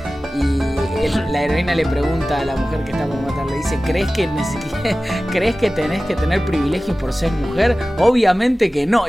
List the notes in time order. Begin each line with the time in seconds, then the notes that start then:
Already playing: D2 A3
0.04 D3 A3 D4 F#4 D5 F#5
0.23 D4 F#4 G5
0.41 D2 G2 D4 F#5
0.60 A3 G5
0.76 E2 F#2 A3 D4 F#4 D5 F#5 A5
0.96 A3 A#5
1.12 F2 A3 A5
1.48 D2 F3 A3 C4 F4 C5 G5 A5
1.67 C4 F4 G4 E5
1.84 C2 C3 A3 F5
2.03 F4 E5
2.19 B1 F3 A3 C4 F4 G4 C5 D5 A5
2.39 F4 C#5
2.56 A1 A2 A3 C5
2.76 C4
2.92 A1 E3 A3 C4 E4 C5 A5
3.11 A3 C4 E4
3.28 B1 E2 C4 C6
3.47 E4 B5
3.65 C2 E3 A3 C4 E4 G4 C5 A5
3.84 C4 E4 G5
4.00 D2 D3 G3 F#5
4.08 A3
4.20 D4 A5
4.37 F#3 A3 D4 E4 D5 F#5 B5
4.56 D4 E4 G5
4.73 A1 A2 D4 F#5
4.92 A3 A4
5.09 F#3 A3 D4 E4 D5 F#5
5.28 D4 E4 F#5
5.45 G1 G2 G3 G5
5.64 D4 F#5
5.81 D3 G3 B3 G4 D5 E5 G5
6.00 D4 D#5
6.17 D2 D3 B3 D5
6.36 G3 G4
6.53 D3 G3 B3 D4 G4 D5 G5
6.72 G3
6.89 G1 G2 D4
7.08 B3
7.25 D3 G3 B3 G4
7.44 G3 B3 G4
7.61 D2 G2 D4
7.81 G4 F#5
7.98 F#2 G3 G5